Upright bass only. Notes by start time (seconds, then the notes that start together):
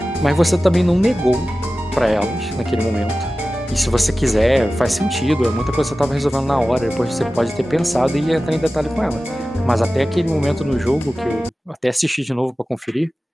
Already playing: D#2
0.15 F2
0.89 A#1
1.33 F1
2.07 D#2
2.51 F2
3.24 A#1
3.68 F1
4.41 D#2
4.86 F2
5.59 A#1
6.03 D#2
6.76 A#1
7.19 G1
7.93 D2
8.22 D2
8.37 C2
9.11 D#2
9.55 F#2
10.28 F2
10.57 F2
10.72 E2
11.45 G#2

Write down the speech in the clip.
mas você também não negou para elas naquele momento e se você quiser, faz sentido, é muita coisa que você estava resolvendo na hora, depois você pode ter pensado e entrar em detalhe com ela. Mas até aquele momento no jogo, que eu até assisti de novo para conferir,